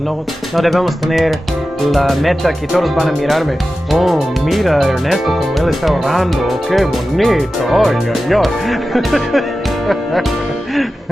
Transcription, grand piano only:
1.48 C4 E4 F4 G4
2.69 C4 E4 F4 G4
3.90 C4 E4 G4 A4
5.11 C4 E4 G4 A4
6.32 C4 D4 F4 G#4
6.40 A4
7.53 C4 D4 F4 A#4
7.61 C5
8.44 A#3 D4 F4 G#4
8.52 A4
9.04 A#3 D4 F4
9.65 D4 F4
9.71 A#3
10.26 D4 F4
10.32 A#3

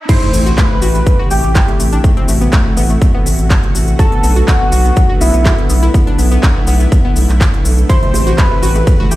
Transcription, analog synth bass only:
0.33 A1
0.82 A1
1.31 A1
1.44 A1
1.80 A1
2.28 A1
2.77 A1
3.26 A1
3.39 A1
3.75 A1
4.23 B1
4.72 B1
5.21 B1
5.34 B1
5.70 B1
6.19 B1
6.67 B1
7.16 B1
7.29 B1
7.65 B1
8.14 A1
8.63 A1
9.11 A1

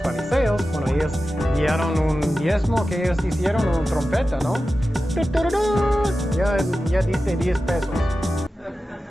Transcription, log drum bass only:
0.05 E3
0.59 E2
0.86 E2
1.14 D2
1.41 E2
1.68 E2
2.23 E3
2.64 E2
2.77 E2
3.19 B1
3.32 D2
3.46 E2
3.59 B1
3.86 B1
4.41 B2
4.95 B1
5.23 B1
5.50 A1
5.77 B1
6.05 B1
6.59 B2
7.14 B1
7.41 B1
7.68 F#1
7.96 E2
8.23 E2

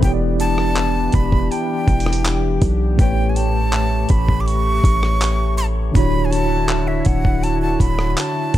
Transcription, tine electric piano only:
0.00 E3 B3 E4
0.05 G4 C#5
0.14 D5
2.95 A2 A3 G4
3.01 B4 C#5
5.92 D3 D4 E4
5.97 F#4 C#5

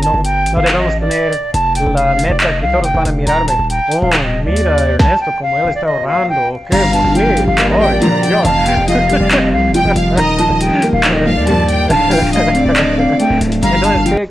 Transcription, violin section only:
6.72 F5
7.80 G5
8.02 A#5
8.23 G5
8.45 F5
8.88 D#5
9.10 F5
9.74 G5
9.96 F5
10.17 D#5
11.25 F5
11.47 A5
11.69 G5
11.90 F5
12.33 D#5
12.55 D5
13.63 F5

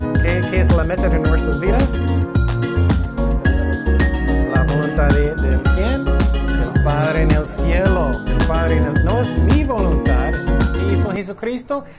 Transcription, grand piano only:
Already playing: B3 D#4 G#4 B4 D#5
0.97 A#3 C#4 F4 A#4 C#5
1.66 A#3 C#4 F4 A#4 C#5
3.17 A#3 C#4 F4 A#4 C#5
3.45 C#4 D#4 F#4 A#4 C#5
4.00 C#4 D#4 F#4 A#4 C#5
4.28 C#4 D#4 F#4 A#4 D#5
5.65 G#3 C#4 F4 G#4 C#5
6.06 G#3 C#4 F4 G#4 C#5
7.58 G#3 C#4 F4 G#4 C#5
7.85 G#3 B3 D#4 G#4 B4
8.40 G#3 B3 D#4 G#4 B4
8.68 G#3 B3 D#4 G#4 B4
9.78 A#3 C#4 F4 A#4 C#5
10.47 A#3 C#4 F4 A#4 C#5

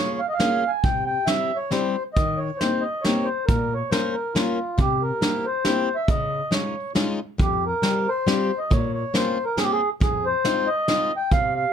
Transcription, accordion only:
Already playing: C#5
0.19 F5
0.29 D#5
0.33 F5
0.68 G#5
0.84 G5
1.06 G5
1.26 E5
1.56 C#5
1.72 C5
2.14 D#5
2.37 C#5
2.58 C5
2.81 D#5
3.01 C#5
3.25 C5
3.46 A#4
3.74 C#5
3.90 C5
4.13 A#4
4.35 F4
4.79 G4
5.02 A#4
5.46 C5
5.95 E5
6.10 D#5
6.52 C#5
7.41 G4
7.66 A#4
8.08 C5
8.58 D#5
8.72 C#5
8.94 C#5
9.15 C5
9.45 A#4
9.57 G#4
9.63 G4
9.72 G#4
10.02 G#4
10.25 C5
10.67 D#5
11.17 G5
11.32 F5
11.55 F5

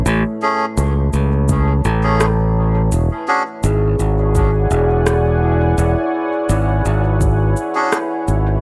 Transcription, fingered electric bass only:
0.06 A1
0.77 C#2
1.13 C#2
1.85 A1
2.92 E1
3.64 G#1
3.99 G#1
4.71 E1
5.78 E1
6.49 G#1
6.85 G#1
8.28 G#1

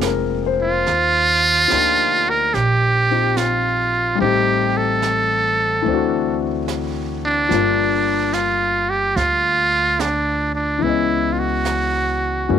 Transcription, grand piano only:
Already playing: F3 G#3 A#3 C4 D4 F4 G#4 G5
0.02 A#4
0.46 C5
1.68 F3 A#3 D4
1.72 D#4 G4
3.10 C4 D#4 F4 G4
4.15 G3 A3
4.20 C4 D#4
4.26 G4
5.82 E3 A3
5.87 C4 D4
5.93 F#4
7.49 F3 G3 A#3 D4
7.54 F4
10.78 E3 G#3
10.83 B3 C#4
10.89 D#5
12.49 E3 F#3 G#3 A#3 C#4

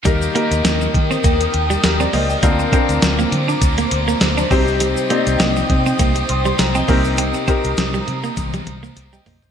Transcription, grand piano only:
0.05 D#3 A#3 D#4 G4 A#4
0.34 A#3 D#4 G4 A#4
1.84 G4 A#4
2.00 A#4 D5
2.13 C5 D#5
2.29 D#5 G5
2.43 D3 C4 D4 F4 A#4
2.72 C4 D4 F4 A#4
4.50 C3 C4 D#4 G4 C5
5.10 C4 D#4 G4 D5
5.17 D#5
6.29 C6 D#6
6.46 C6
6.59 G5 A#5
6.75 D#5 G5
6.88 C3 C4 D#4 G4 A#4
7.47 C4 D#4 G4 A#4
9.13 D#5 G5
9.26 C5 D#5
9.43 C5

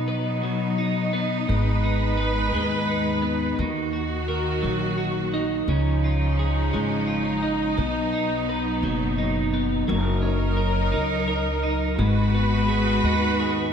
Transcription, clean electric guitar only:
Already playing: B2 D#4
0.08 B4
0.43 F#3
0.78 D#4
1.13 B3
1.48 G#2
1.84 D#4
2.17 B4
2.54 G#3
2.87 D#4
3.22 B3
3.59 D#3
3.93 F#4
4.28 A#4
4.63 F#3
4.98 F#4
5.34 D#4
5.69 C#3
6.04 F4
6.39 G#4
6.73 G#3
7.07 F4
7.43 D#4
7.77 B2
8.12 D#4
8.49 B4
8.84 F#3
9.18 D#4
9.54 B3
9.88 F#3
10.22 C#4
10.57 A#4
10.92 D#4
11.28 A#4
11.63 D#4
11.99 G#2
12.35 B3
12.68 G#4
13.05 D#4
13.40 G#4

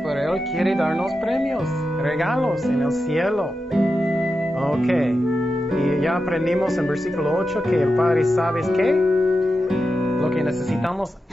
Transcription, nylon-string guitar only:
Already playing: G3 B3
0.56 G3 B3
1.59 D#3
2.62 A3 B3
3.71 E3 G3 B3
4.73 B2
5.71 F#3 D4
6.67 F#3 D4
7.64 A#2
8.62 F#3 E4
9.70 B2 F#3 D4
10.68 A#2

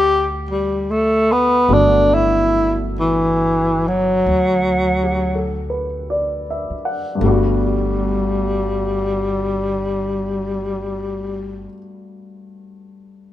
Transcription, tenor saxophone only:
Already playing: G4
0.51 G3
0.91 A3
1.32 B3
1.73 D4
2.14 E4
3.00 E3
3.88 F#3
7.23 G3

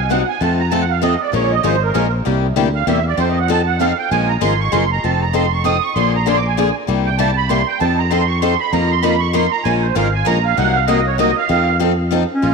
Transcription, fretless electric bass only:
Already playing: C2
0.41 F2
1.33 A#1
1.64 G#1
1.95 A#1
2.27 C2
2.56 D2
2.87 E2
3.18 F2
4.11 A#1
4.41 G#1
4.73 F#1
5.04 F1
5.96 A#1
6.88 C2
7.81 F2
8.73 F2
9.65 A#1
9.96 G#1
10.27 A#1
10.58 C2
11.50 F2
12.43 A#1

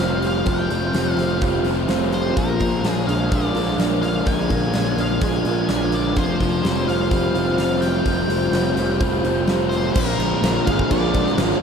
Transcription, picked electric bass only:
0.00 F1
0.46 F1
0.70 F1
0.94 F1
1.17 F1
1.42 F1
1.63 F1
1.88 F1
2.37 A#1
2.61 A#1
2.84 A#1
3.07 A#1
3.32 A#1
3.53 A#1
3.78 A#1
4.26 A#1
4.51 A#1
4.74 A#1
4.96 A#1
5.21 A#1
5.45 A#1
5.69 A#1
6.17 F1
6.41 F1
6.64 F1
6.87 F1
7.11 F1
7.34 F1
7.58 F1
8.06 F1
8.28 F1
8.51 F1
8.76 F1
9.01 F1
9.23 F1
9.48 F1
9.96 A#1
10.18 A#1
10.42 A#1
10.68 G#1
10.91 A#1
11.38 G#1

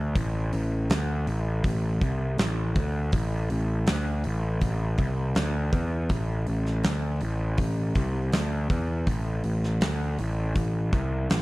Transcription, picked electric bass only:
Already playing: D2
0.16 A1
0.53 A1
0.90 D2
1.27 A1
1.65 A1
2.02 C2
2.39 A1
2.76 D2
3.13 A1
3.51 A1
3.88 D2
4.26 A1
4.62 A1
4.99 C2
5.37 D2
5.73 E2
6.10 A1
6.48 A1
6.85 D2
7.22 A1
7.59 A1
7.96 C2
8.33 D2
8.70 E2
9.07 A1
9.44 A1
9.81 D2
10.19 A1
10.56 A1
10.93 C2
11.31 A1

